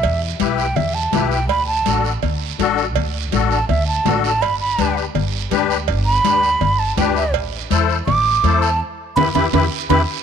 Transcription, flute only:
X:1
M:4/4
L:1/8
Q:1/4=164
K:Em
V:1 name="Flute"
e z2 g e a2 g | b a2 z4 z | z3 a e a2 a | b b2 z4 z |
z b4 a g e | z4 d'3 a | z2 b b b z b z |]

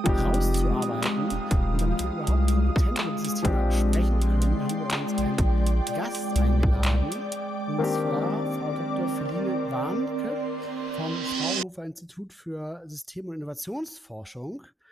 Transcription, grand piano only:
X:1
M:4/4
L:1/8
Q:"Swing 16ths" 1/4=62
K:Fdor
V:1 name="Grand piano"
[F,G,A,CEG]6- [F,G,A,CEG] [F,A,CDG]- | [F,A,CDG]6- [F,A,CDG] z | [E,B,CDG]8 |]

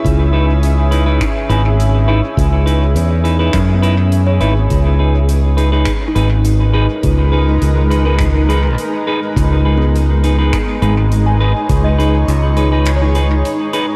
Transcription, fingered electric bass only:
X:1
M:4/4
L:1/8
Q:1/4=103
K:G#m
V:1 name="Fingered electric bass" clef=bass
C,,4 z G,,,2 z | C,,2 E,,2 F,,3 G,,, | C,,4 z G,,,2 z | C,,2 C,,4 z2 |
C,,4 z G,,,2 z | C,,2 C,,4 z2 |]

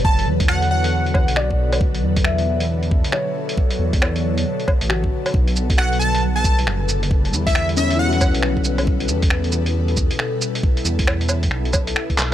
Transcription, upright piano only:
X:1
M:4/4
L:1/16
Q:"Swing 16ths" 1/4=136
K:Glyd
V:1 name="Upright piano"
c4- c z6 z d4- | d4 e8 c4- | c6- c z4 z F4- | F2 z12 z2 |
z6 C E F8- | F3 z12 z | z16 |]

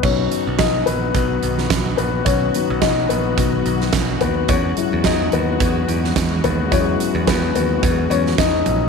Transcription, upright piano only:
X:1
M:4/4
L:1/8
Q:"Swing 16ths" 1/4=108
K:B
V:1 name="Upright piano"
[Cc]2 [Dd] [B,B]4 [B,B] | [Cc]2 [Dd] [B,B]4 [B,B] | [Cc]2 [Dd] [B,B]4 [B,B] | [Cc]2 [B,B] [B,B]2 [Cc] [Dd]2 |]
V:2 name="Upright piano"
[F,B,D]3 z [F,B,D] z3 | z [F,B,D]3 [F,B,D] z3 | z [F,G,E]3 z4 | [F,G,E]3 z4 z |]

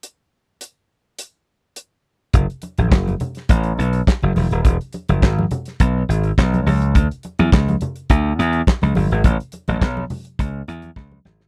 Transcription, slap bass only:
X:1
M:4/4
L:1/16
Q:1/4=104
K:F#m
V:1 name="Slap bass" clef=bass
z16 | F,,, z2 A,,, F,,,2 z2 A,,,2 B,,,2 z F,,, E,,, ^D,,, | E,,, z2 F,,, G,,,2 z2 B,,,2 G,,,2 B,,,2 C,,2 | D,, z2 E,, C,,2 z2 D,,2 E,,2 z C,, =G,,, ^G,,, |
A,,, z2 A,,, B,,,2 z2 C,,2 E,,2 C,,2 G,,,2 |]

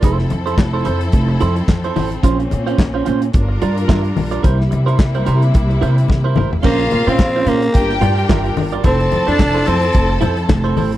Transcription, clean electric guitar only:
X:1
M:4/4
L:1/16
Q:"Swing 16ths" 1/4=109
K:F
V:1 name="Clean electric guitar"
[EAc] z2 [EAc] z [EAc] [EAc] z3 [EAc] z2 [EAc] [EAc] z | [_DFc] z2 [DFc] z [DFc] [DFc] z3 [FB=d] z [FBe] z2 [FBd] | [EBc] z2 [EBc] z [EBc] [EBc] z3 [EBc] z2 [EBc] [EBc] z | [_DFc] z2 [DFc] z [DFc] [DFc] z3 [FB=d] z [FBe] z2 [FBd] |
[EAc] z2 [EAc] z [EAc] [EAc] z3 [EAc] z2 [EAc] [EAc] z |]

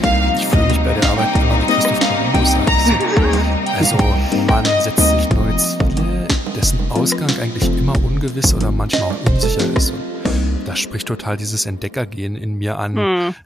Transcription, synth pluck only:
X:1
M:4/4
L:1/16
Q:1/4=91
K:Fmix
V:1 name="Synth pluck"
[G,B,CE]3 [G,B,CE] z6 [G,B,CE] z3 [G,B,CE]2 | z3 [G,B,CE] z6 [G,B,CE] z3 [G,B,CE]2 | [F,A,CF]3 [F,A,CF] z6 [F,A,CF] z3 [F,A,CF]2 | z3 [F,A,CF] z6 [F,A,CF] z3 [G,B,CE]2 |
z16 |]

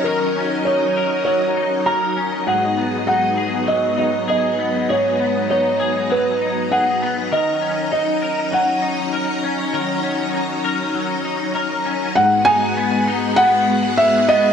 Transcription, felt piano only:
X:1
M:4/4
L:1/8
Q:1/4=99
K:G#m
V:1 name="Felt piano"
A2 c2 c2 a2 | f2 f2 d d d2 | c2 c2 B2 f2 | d2 d2 f4- |
f6 z2 | f g2 z f2 e d |]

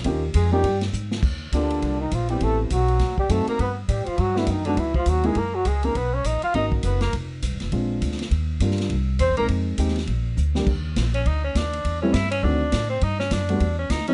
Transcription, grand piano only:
X:1
M:4/4
L:1/8
Q:"Swing" 1/4=204
K:Ebmix
V:1 name="Grand piano"
[B,DEFG] z2 [B,DEFG] z4 | [K:Gphr] z2 [B,DFG]3 z2 [_C=C_FG]- | [_C=C_FG]2 z4 [=A,CE^F]2 | z4 z [=A,=B,D^F] z [_A,B,EF] |
z3 [A,B,E_F] z3 [B,_DEA] | z4 [^A,^C^D^F]3 z | z4 [A,CDF]3 z | z2 [G,B,DF]2 z3 [^G,C^DB]- |
[^G,C^DB]2 [A,CE=G] z4 [E,,=G,B,=DG] | z8 | z [G,=A,=B,C=E] z2 [_E,A,CD^F] z3 | z3 [G,=A,=B,D^F] z3 [_F,_A,B,_DE] |]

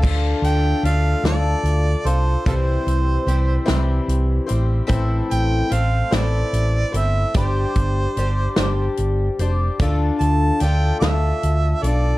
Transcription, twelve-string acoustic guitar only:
X:1
M:6/8
L:1/8
Q:3/8=49
K:Dm
V:1 name="Twelve-string acoustic guitar"
[D,A,DFA]2 [A,DFA] [D,A,DFA]2 [DFA] | [C,E,G,CEc]2 [G,CEc] [C,E,G,CEc]2 [G,CEc] | [A,,E,A,CEc]2 [A,Cc] [A,,E,A,CEc]2 [A,CEc] | [G,DGc]2 [G,DGc] [G,DGc]2 [DGc] |
[D,A,DFA]2 [A,DFA] [D,A,DFA]2 [DFA] |]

